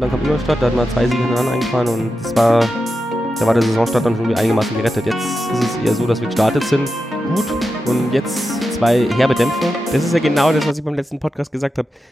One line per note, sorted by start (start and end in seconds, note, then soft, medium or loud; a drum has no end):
0.00 0.10 A#2 medium
0.00 0.10 D#3 medium
0.00 0.10 G#3 medium
0.00 1.02 C#4 medium
0.00 0.10 D#4 medium
0.00 0.10 G#4 medium
0.00 riser medium
0.11 1.09 F1 medium
0.11 1.11 A#2 medium
0.11 1.10 F3 medium
0.11 0.22 G#3 medium
0.11 1.10 A#3 medium
0.11 1.11 F4 medium
0.11 1.10 A#4 medium
0.25 0.36 A#3 medium
0.25 0.36 C4 medium
0.25 0.36 F4 medium
0.25 0.34 F4 medium
0.25 0.36 C5 medium
0.36 0.47 F3 medium
0.50 1.02 G#4 medium
0.61 0.74 A#3 loud
0.61 0.74 C4 medium
0.61 0.74 F4 medium
0.61 0.74 C5 loud
1.00 1.10 A#3 loud
1.00 1.10 C4 medium
1.00 1.10 F4 medium
1.00 1.10 C5 loud
1.11 3.09 C#3 medium
1.11 3.09 F3 medium
1.11 3.09 A#3 medium
1.11 1.30 A#3 medium
1.11 1.30 C#4 medium
1.11 3.09 C#4 medium
1.11 1.22 F4 loud
1.11 1.30 F4 medium
1.11 1.77 F4 medium
1.11 10.71 A#4 medium
1.11 1.30 C5 medium
1.11 riser medium
1.25 1.34 A#3 medium
1.25 high conga medium
1.36 1.47 A#3 medium
1.36 open hi-hat loud
1.50 1.84 A#3 medium
1.50 1.84 C#4 medium
1.50 1.59 F4 medium
1.50 1.84 F4 medium
1.50 1.84 C#5 medium
1.61 1.72 A#3 medium
1.61 snare loud
1.74 1.84 F4 medium
1.86 1.97 A#3 medium
1.86 1.99 A#3 medium
1.86 1.99 C#4 medium
1.86 1.99 F4 medium
1.86 1.99 C5 medium
1.86 open hi-hat medium
1.86 high conga medium
2.00 2.09 A#3 medium
2.00 mid tom medium
2.11 2.22 A#3 medium
2.25 2.36 A#3 medium
2.25 2.36 C#4 medium
2.25 2.34 F4 medium
2.25 2.36 F4 medium
2.25 2.36 C5 medium
2.36 2.47 A#3 medium
2.36 snare medium
2.36 open hi-hat loud
2.50 3.02 D#4 loud
2.50 high conga medium
2.61 5.02 A#4 medium
2.61 snare loud
2.75 2.86 A#3 medium
2.75 2.86 C#4 medium
2.75 2.86 F4 medium
2.75 2.86 C5 loud
2.86 open hi-hat medium
3.11 7.07 C#3 medium
3.11 7.07 F#3 medium
3.11 5.09 A#3 medium
3.11 3.30 A#3 medium
3.11 3.30 C#4 medium
3.11 5.09 F#4 medium
3.11 3.30 F#4 medium
3.11 3.22 A#4 loud
3.11 3.30 C#5 medium
3.25 3.34 C#4 medium
3.25 high conga medium
3.36 3.47 C#4 medium
3.36 open hi-hat loud
3.50 3.84 A#3 medium
3.50 3.84 C#4 medium
3.50 3.84 F#4 medium
3.50 3.59 A#4 medium
3.50 3.84 D#5 medium
3.61 3.72 C#4 medium
3.61 snare loud
3.75 3.84 A#4 medium
3.86 3.99 A#3 medium
3.86 3.99 C#4 medium
3.86 3.97 C#4 medium
3.86 3.99 F#4 medium
3.86 3.99 C#5 medium
3.86 open hi-hat medium
3.86 high conga medium
4.00 4.09 C#4 medium
4.00 mid tom medium
4.11 4.22 C#4 medium
4.25 4.36 A#3 medium
4.25 4.36 C#4 medium
4.25 4.36 F#4 medium
4.25 4.34 A#4 medium
4.25 4.36 C#5 medium
4.36 4.47 C#4 medium
4.36 snare medium
4.36 open hi-hat loud
4.49 5.02 G#4 medium
4.49 high conga medium
4.61 snare loud
4.75 4.86 A#3 loud
4.75 4.86 C#4 medium
4.75 4.86 F#4 medium
4.75 4.86 C#5 loud
4.86 open hi-hat medium
5.11 5.30 F#3 medium
5.11 9.07 A#3 medium
5.11 5.30 C#4 medium
5.11 7.09 D#4 medium
5.11 5.30 D#4 medium
5.11 5.77 F#4 loud
5.11 5.22 F#4 loud
5.11 5.30 A#4 medium
5.25 5.34 A#3 medium
5.25 high conga medium
5.36 5.47 A#3 medium
5.36 open hi-hat loud
5.50 5.84 F#3 medium
5.50 5.84 C#4 medium
5.50 5.84 D#4 medium
5.50 5.59 F#4 medium
5.50 5.84 C5 medium
5.61 5.72 A#3 medium
5.61 snare loud
5.75 5.84 F#4 medium
5.86 5.99 F#3 medium
5.86 5.97 A#3 medium
5.86 5.99 C#4 medium
5.86 5.99 D#4 medium
5.86 5.99 A#4 medium
5.86 open hi-hat loud
5.86 high conga medium
6.00 6.09 A#3 medium
6.00 mid tom medium
6.11 6.22 A#3 medium
6.25 6.36 F#3 medium
6.25 6.36 C#4 medium
6.25 6.36 D#4 medium
6.25 6.34 F#4 medium
6.25 6.36 A#4 medium
6.36 6.47 A#3 medium
6.36 snare medium
6.36 open hi-hat loud
6.50 7.02 F4 medium
6.50 high conga medium
6.61 9.02 C5 medium
6.61 snare loud
6.75 6.86 F#3 loud
6.75 6.86 C#4 medium
6.75 6.86 D#4 medium
6.75 6.86 A#4 loud
6.86 open hi-hat medium
7.11 9.09 D#3 medium
7.11 7.30 G#3 medium
7.11 9.09 G#3 medium
7.11 7.30 A#3 medium
7.11 7.22 D#4 loud
7.11 7.30 D#4 medium
7.11 9.09 G#4 medium
7.11 7.30 A#4 medium
7.25 7.34 G#3 medium
7.25 high conga medium
7.36 7.47 G#3 medium
7.36 open hi-hat loud
7.50 7.84 G#3 medium
7.50 7.84 A#3 medium
7.50 7.84 D#4 medium
7.50 7.59 D#4 medium
7.50 7.84 C5 medium
7.61 7.72 G#3 medium
7.61 snare loud
7.75 7.84 D#4 medium
7.86 7.99 G#3 medium
7.86 7.97 G#3 medium
7.86 7.99 A#3 medium
7.86 7.99 D#4 medium
7.86 7.99 A#4 medium
7.86 open hi-hat medium
7.86 high conga medium
8.00 8.09 G#3 medium
8.00 mid tom medium
8.11 8.22 G#3 medium
8.25 8.36 G#3 medium
8.25 8.36 A#3 medium
8.25 8.34 C4 medium
8.25 8.36 D#4 medium
8.25 8.36 A#4 medium
8.36 8.47 G#3 medium
8.36 snare medium
8.36 open hi-hat loud
8.50 9.02 A#3 medium
8.50 high conga medium
8.61 8.74 G#3 medium
8.61 8.74 A#3 medium
8.61 8.74 D#4 medium
8.61 8.74 A#4 loud
8.61 snare loud
8.86 open hi-hat medium
9.00 9.10 G#3 loud
9.00 9.10 A#3 medium
9.00 9.10 D#4 medium
9.00 9.10 A#4 loud
9.11 10.71 C#3 medium
9.11 9.30 A#3 medium
9.11 10.71 A#3 medium
9.11 9.30 C#4 medium
9.11 9.77 F4 loud
9.11 10.71 F4 medium
9.11 9.30 F4 medium
9.11 9.22 F4 loud
9.11 9.30 C5 medium
9.25 9.34 A#3 medium
9.25 high conga medium
9.36 9.47 A#3 medium
9.36 cross-stick soft
9.36 open hi-hat loud
9.50 9.84 A#3 medium
9.50 9.84 C#4 medium
9.50 9.84 F4 medium
9.50 9.59 F4 medium
9.50 9.84 C#5 medium
9.61 9.72 A#3 medium
9.61 snare loud
9.75 9.84 F4 medium
9.75 cross-stick medium
9.86 9.97 A#3 medium
9.86 9.99 A#3 medium
9.86 9.99 C#4 medium
9.86 9.99 F4 medium
9.86 9.99 C5 medium
9.86 open hi-hat medium
9.86 high conga medium
10.00 10.09 A#3 medium
10.00 mid tom medium
10.12 10.22 A#3 medium
10.25 10.36 A#3 medium
10.25 10.36 C#4 medium
10.25 10.36 F4 medium
10.25 10.34 F4 medium
10.25 10.36 C5 medium
10.25 cross-stick soft
10.36 10.47 A#3 medium
10.36 snare medium
10.36 open hi-hat loud
10.50 10.71 D#4 loud
10.50 high conga medium
10.61 10.71 A#4 medium
10.61 cross-stick medium
10.61 snare loud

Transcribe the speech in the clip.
Dann kam Ingolstadt, da hatten wir zwei Siege hintereinander eingefahren und das war, da war der Saisonstart dann schon wieder einigermaßen gerettet. Jetzt ist es eher so, dass wir gestartet sind, gut und jetzt zwei herbe Dämpfer. Das ist ja genau das, was ich beim letzten Podcast gesagt habe.